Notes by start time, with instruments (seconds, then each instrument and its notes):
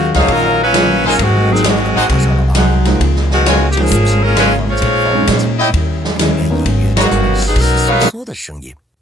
Already playing: saxophone section C#3 A#3 F4 F#4, steel-string acoustic guitar D#3 F#3 C#4 F4
0.13 upright bass C#2, trumpet section D#4 F#4 C#5 F5, snare, ride
0.17 saxophone section F3 A#3 C#4 G#4
0.28 upright bass A#1, steel-string acoustic guitar D#3 F#3 C#4 F4, kick, ride
0.32 saxophone section F#3 C#4 F4 A#4
0.63 saxophone section F#3 C#4 F4 B4
0.73 steel-string acoustic guitar D#3 F#3 C#4 F4, grand piano F#3 A#3 C#4 F4, snare, hi-hat pedal, ride
1.05 saxophone section F#3 C#4 F4 A#4, trumpet section D#4 G#4 C5 G#5
1.18 upright bass G#1, steel-string acoustic guitar G#2 F#3 C4 D#4, saxophone section G#3, kick, ride
1.22 saxophone section D#3 C4 F#4
1.51 grand piano F#3 A#3 C4 D#4, saxophone section F#3 C4 D#4 G#4
1.64 steel-string acoustic guitar G#2 F#3 C4 D#4, saxophone section D#3 G#3 C4, snare, hi-hat pedal, ride
1.68 saxophone section F#4
1.94 upright bass A1, trumpet section D#4 G#4 C5 F#5
2.09 upright bass C2, steel-string acoustic guitar G#2 F#3 C4 D#4, kick, ride
2.55 steel-string acoustic guitar G#2 F#3 C4 D#4, trumpet section D#4 G#4 C5 F#5, snare, hi-hat pedal, ride
2.85 grand piano F3 G#3 A#3 D#4, snare, ride
3.00 upright bass C#2, steel-string acoustic guitar C#3 G#3 A#3 F4, kick, ride
3.16 snare
3.31 saxophone section D#3 G#3 B3 F#4, snare
3.45 steel-string acoustic guitar C#3 G#3 A#3 F4, trumpet section F4 A#4 C#5 G#5, snare, hi-hat pedal, ride
3.71 saxophone section G4
3.76 grand piano F3 G#3 A#3 D#4, ride
3.80 saxophone section F3 A#3 C#4 G#4
3.90 upright bass G#1, steel-string acoustic guitar C#3 G#3 A#3 F4, kick, ride
4.23 saxophone section G#3 C#4 F4 A#4
4.36 steel-string acoustic guitar C#3 G#3, saxophone section G#3 C#4 F4 B4, trumpet section F4 A#4 C#5 F5, snare, hi-hat pedal, ride
4.40 steel-string acoustic guitar A#3 F4
4.70 saxophone section G#3 F4 C5 C#5
4.81 upright bass A#1, steel-string acoustic guitar A#2 G#3 C#4, kick, ride
4.85 steel-string acoustic guitar D#4
5.13 grand piano G#3 C4 C#4 D#4
5.27 upright bass A#2, steel-string acoustic guitar A#2 G#3 C#4 D#4, snare, hi-hat pedal, ride
5.59 trumpet section E4 C#5 D#5 G5
5.73 upright bass D#2, steel-string acoustic guitar D#3 G3 C#4 E4, kick, ride
6.05 snare
6.19 steel-string acoustic guitar D#3 G3 C#4 E4, snare, hi-hat pedal, ride
6.50 grand piano A#3 B3 C#4 D#4
6.64 upright bass G#1, steel-string acoustic guitar G#2 F#3 B3 C#4, kick, ride
6.96 trumpet section F#4 B4 C#5 A#5, snare, ride
7.01 saxophone section D#3 A#3 B3 F#4
7.09 upright bass G1, steel-string acoustic guitar G#2 F#3 B3 C#4, hi-hat pedal
7.42 ride
7.47 saxophone section F#3 B3 D#4 G#4
7.56 upright bass B1, steel-string acoustic guitar G#2 F#3 B3 C#4, kick, ride
7.60 saxophone section F#3 B3 D#4 A#4
7.87 trumpet section B3 F#4 C#5 F5
7.91 saxophone section F#3 D#4 A#4 B4
8.01 steel-string acoustic guitar G#2 F#3 B3 C#4, grand piano A#3 B3 C#4 F#4, snare, hi-hat pedal, ride